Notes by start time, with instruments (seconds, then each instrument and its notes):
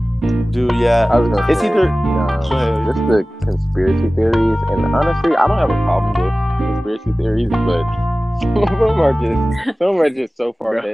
Already playing: fingered electric bass A#1
0.22 fingered electric bass A1, clean electric guitar A#3 D4 F4 A#4
0.69 fingered electric bass A#1, clean electric guitar A#4
1.13 fingered electric bass A#1, clean electric guitar A#3 D4 F4 A#4
1.37 clean electric guitar G4
1.60 clean electric guitar F4
1.83 fingered electric bass D2
2.03 fingered electric bass C2, clean electric guitar A3 D4 F4 A4
2.29 clean electric guitar G4
2.50 fingered electric bass D2, clean electric guitar A4
2.95 clean electric guitar A3 D4 F4 A4
3.42 fingered electric bass G1
3.86 fingered electric bass F1, clean electric guitar A#3 D4 G4 A#4
4.33 fingered electric bass G1, clean electric guitar A#4
4.76 fingered electric bass G1, clean electric guitar A#3 D4 G4 A#4
5.01 clean electric guitar G4
5.24 clean electric guitar G4
5.31 clean electric guitar F4
5.38 clean electric guitar G4
5.47 fingered electric bass A#1
5.68 fingered electric bass A1, clean electric guitar C4 D#4 F4 G4 C5
6.15 fingered electric bass A#1, clean electric guitar G4
6.59 clean electric guitar C4 D#4 G4 C5
7.06 fingered electric bass A#1
7.50 fingered electric bass A1, clean electric guitar A#3 D4 F4 A#4
7.97 fingered electric bass A#1
8.41 fingered electric bass A#1, clean electric guitar A#3 D4 F4 A#4
8.67 clean electric guitar G4
8.88 fingered electric bass D2, clean electric guitar A4
9.33 fingered electric bass C2, clean electric guitar A3 D4 F4 A4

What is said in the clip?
Dude, yeah. I was gonna say It's either- um, Go ahead. just the conspiracy theories, and honestly, I don't have a problem with conspiracy theories, but some of them are just some are just so far fetched.